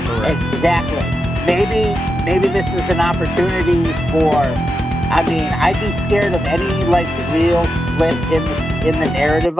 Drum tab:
RD |b---b---b---b---|b---b---b---b---|b---b---b---b---|b---b---b-------|
SD |----o-------o---|----o-------o---|----o-------o---|----o-------o---|
T2 |----------------|----------------|----------------|--------------o-|
FT |----------------|----------------|----------------|---------------o|
BD |oooo-ooooooo-ooo|oooo-ooooooo-ooo|oooo-ooooooo-ooo|oooo-oooooo-----|

RD |b---b---b---b---|
SD |----o-------o---|
T2 |----------------|
FT |----------------|
BD |oooo-ooooooo-ooo|